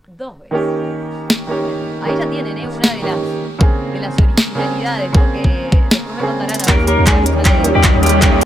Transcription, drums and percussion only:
1.30 snare
2.84 snare
3.61 kick
4.18 kick
4.38 snare
5.15 kick
5.44 kick
5.72 kick
5.91 snare
6.49 closed hi-hat
6.54 closed hi-hat
6.59 closed hi-hat
6.64 closed hi-hat
6.68 kick, clap, closed hi-hat
6.87 closed hi-hat
7.07 kick, clap, closed hi-hat
7.26 closed hi-hat
7.45 kick, clap, closed hi-hat
7.64 closed hi-hat
7.84 kick, clap, closed hi-hat
8.03 closed hi-hat
8.06 closed hi-hat
8.09 closed hi-hat
8.22 kick, clap, closed hi-hat

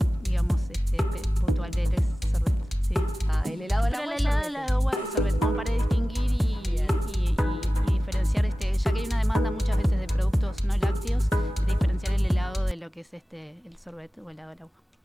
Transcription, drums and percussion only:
0.01 kick, cabasa
0.25 closed hi-hat, cabasa
0.38 cabasa
0.50 kick, cabasa
0.74 closed hi-hat
0.87 cabasa
0.99 kick, cross-stick, cabasa
1.11 cabasa
1.18 cabasa
1.24 closed hi-hat
1.36 cabasa
1.48 kick, cabasa
1.73 closed hi-hat, cabasa
1.85 cabasa
1.97 kick, cabasa
2.22 closed hi-hat, cabasa
2.34 cabasa
2.47 kick, cabasa
2.71 closed hi-hat
2.84 cabasa
2.96 kick, cross-stick, cabasa
3.08 cabasa
3.14 cabasa
3.20 closed hi-hat
3.33 cabasa
3.45 cabasa
3.70 closed hi-hat, cabasa
3.82 cabasa
3.94 cabasa
4.19 closed hi-hat, cabasa
4.31 cabasa
4.43 cabasa
4.68 closed hi-hat, cabasa
4.80 cabasa
4.93 cross-stick, cabasa
5.05 cabasa
5.11 cabasa
5.17 closed hi-hat
5.30 cabasa
5.42 kick, cabasa
5.66 closed hi-hat, cabasa
5.79 cabasa
5.91 kick, cabasa
6.15 closed hi-hat, cabasa
6.28 cabasa
6.40 kick, cabasa
6.65 closed hi-hat
6.77 cabasa
6.89 kick, cross-stick, cabasa
7.02 cabasa
7.08 cabasa
7.14 closed hi-hat
7.26 cabasa
7.38 kick, cabasa
7.63 closed hi-hat, cabasa
7.75 cabasa
7.88 kick, cabasa
8.12 closed hi-hat, cabasa
8.25 cabasa
8.37 kick, cabasa
8.61 closed hi-hat
8.74 cabasa
8.86 kick, cross-stick, cabasa
8.98 cabasa
9.05 cabasa
9.11 closed hi-hat
9.23 cabasa
9.35 kick, cabasa
9.60 closed hi-hat, cabasa
9.72 cabasa
9.84 kick, cabasa
10.09 closed hi-hat, cabasa
10.21 cabasa
10.34 kick, cabasa
10.58 closed hi-hat
10.71 cabasa
10.83 kick, cross-stick, cabasa
10.95 cabasa
11.01 cabasa
11.07 closed hi-hat
11.20 cabasa
11.32 kick, cabasa
11.56 closed hi-hat, cabasa
11.69 cabasa
11.81 kick, cabasa
12.06 closed hi-hat, cabasa
12.18 cabasa
12.30 kick, cabasa
12.55 closed hi-hat
12.67 cabasa

